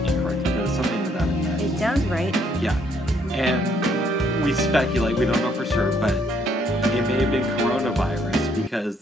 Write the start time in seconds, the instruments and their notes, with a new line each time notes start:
0.08 fingered electric bass C#2, string machine C#3 C4 D#4 F4, tine electric piano F3 C4 D#4 C5, kick, closed hi-hat, maracas
0.29 closed hi-hat, maracas
0.45 clean electric guitar B3 E4 G4 D5, kick, closed hi-hat, maracas
0.59 clean electric guitar C4 F4 G#4 D#5
0.66 fingered electric bass C#2, closed hi-hat, maracas
0.82 clean electric guitar C4 F4 G#4 D#5, finger snap, snare, clap, closed hi-hat, maracas
1.05 closed hi-hat, maracas
1.20 fingered electric bass D#2, tine electric piano F3 C4 D#4, kick, closed hi-hat
1.42 snare, closed hi-hat, maracas
1.58 closed hi-hat, maracas
1.78 closed hi-hat, maracas
1.96 fingered electric bass G2, kick, closed hi-hat, maracas
2.17 closed hi-hat, maracas
2.33 clean electric guitar C4 F4 G#4 D#5, finger snap, snare, clap, closed hi-hat, maracas
2.54 fingered electric bass F2, closed hi-hat, maracas
2.69 fingered electric bass C#2, kick, closed hi-hat, maracas
2.91 closed hi-hat, maracas
3.08 fingered electric bass D#2, string machine G3 G4 D5, kick, closed hi-hat, maracas
3.28 saxophone section A#3 D4 F4, closed hi-hat, maracas
3.45 tine electric piano F3 G3 D5, saxophone section G3 A#3 D#4, clean electric guitar A#3 D#4 G4 D5, closed hi-hat
3.65 closed hi-hat, maracas
3.83 saxophone section G3 D#4 G4, clean electric guitar A#3 D#4 G4 D5, tine electric piano D4 A#4, finger snap, snare, clap, closed hi-hat, maracas
4.05 closed hi-hat, maracas
4.20 fingered electric bass A#1, kick, closed hi-hat
4.43 snare, closed hi-hat, maracas
4.58 fingered electric bass D2, tine electric piano F3 G3 D4 G4 D5, clean electric guitar A#3 D#4 G4 D5, closed hi-hat, maracas
4.79 closed hi-hat, maracas
4.96 kick, closed hi-hat, maracas
5.17 fingered electric bass C2, tine electric piano D#4 C5, snare, closed hi-hat, maracas
5.33 clean electric guitar A#3 D#4 G4 D5, finger snap, snare, clap, closed hi-hat, maracas
5.54 closed hi-hat, maracas
5.71 fingered electric bass G#1, tine electric piano F4 D5, kick, closed hi-hat
5.92 closed hi-hat, maracas
6.08 fingered electric bass A#1, string machine G#3 A#3, kick, closed hi-hat, maracas
6.29 saxophone section A#3 D4 F4, closed hi-hat, maracas
6.45 saxophone section G#3 A#3 D4, clean electric guitar A3 E4 G4 C#5, closed hi-hat
6.60 clean electric guitar A#3 F4 G#4 D5
6.66 fingered electric bass G#1, closed hi-hat, maracas
6.82 saxophone section G#3 A#3 D4, clean electric guitar A#3 F4 G#4 D5, tine electric piano F4 D5, finger snap, snare, clap, closed hi-hat, maracas
7.05 closed hi-hat, maracas
7.20 tine electric piano G#3 C4 D4, kick, closed hi-hat
7.42 snare, closed hi-hat, maracas
7.58 clean electric guitar A#3 F4 G#4 D5, tine electric piano G#4 F5, closed hi-hat, maracas
7.79 closed hi-hat, maracas
7.96 fingered electric bass G#1, kick, closed hi-hat, maracas
8.17 closed hi-hat, maracas
8.32 fingered electric bass D#2, string machine D#3 C#4 F4 G5, clean electric guitar C#4 F4 G4 D#5, tine electric piano C#4 F4 G4, finger snap, snare, clap, closed hi-hat, maracas
8.54 fingered electric bass G#2, closed hi-hat, maracas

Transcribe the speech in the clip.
incorrectly, but it's something to that effect. It sounds right. yeah. And we speculate, we don't know for sure, but it may have been coronavirus because